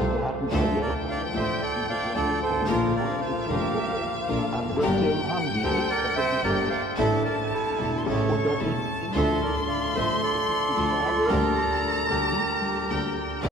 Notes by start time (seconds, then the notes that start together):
Already playing: C2 C3 F3 A3 C4 F4 A4 C5
0.50 D2 D3 F3 A3 D4 F4 A4 E5 G5
0.55 A4
0.82 A#4 D5
1.09 D5 F5
1.33 A1 A2 D3 F3 A3 D4 F4 A4 E5
1.38 C5
1.61 A4 D5
1.89 D5 F5
2.15 D2 D3 F3 A3 D4 F4 A4 D5
2.41 G#1 A4 C5
2.49 G1
2.55 G#1
2.62 A1
2.68 A#1 A#2 D3 F3 A#3 D4 F4 A#4 F5
2.96 A#4 D5
3.21 F4 C5
3.48 F1 F2 D3 F3 A#3 D4 F4 G4 A#4
4.21 C5
4.28 A#1 A#2 D3 F3 A#3 D4 F4 A#4
4.38 A4
4.47 A#4
4.56 F1
4.63 E2
4.69 F2
4.76 F#2
4.82 G1 G2 D3 G3 A#3 D4 G4 A#4 G5
5.62 D2 D3 G3 A#3 D4 G4 A4 A#4 C5
5.90 A#4 D5
6.16 C5 E5
6.43 G1 G2 D3 G3 A#3 D4 G4 A#4 D5
6.70 D5 F5
6.96 A1 A2 D3 E3 A3 D4 E4 A4 E5 A5
7.24 A#4 D5
7.54 E4 A4
7.77 E1 E2 D3 E3 A3 D4 E4 A4
7.98 C6
8.04 A1 A2 C#3 E3 A3 C#4 E4 A4 C#6
8.08 A4 C#5
8.60 E1 E2 C#3 E3 A3 C#4 E4 A4 A5
9.14 D2 D3 F3 A3 D4 F4 A4 C6
9.19 E5
9.42 A#4 D5
9.68 D5 F5
9.95 A1 A2 D3 F3 A3 D4 F4 A4 C5 E5
10.22 A4 D5
10.75 D2 D3 F3 A3 D4 F4 A4
11.03 F4
11.28 D2 D3 G3 A#3 D4 G4 A#4 A#5
11.56 G4
12.09 D2 D3 G3 A#3 D4 G4 A#4
12.89 D2 D3 G3 A#3 D4 G4 A#4 G5
13.43 E2 D3 E3 G#3 B3 D4 E4 G#4 G#5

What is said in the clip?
Der hat ein Karriereproblem, ein Gesundheitsproblem oder ein Beziehungsproblem. Andere Themen haben die nicht. Das sind die drei Themen. Und da geht es immer um die Existenz. Es ist die Frage, wie viel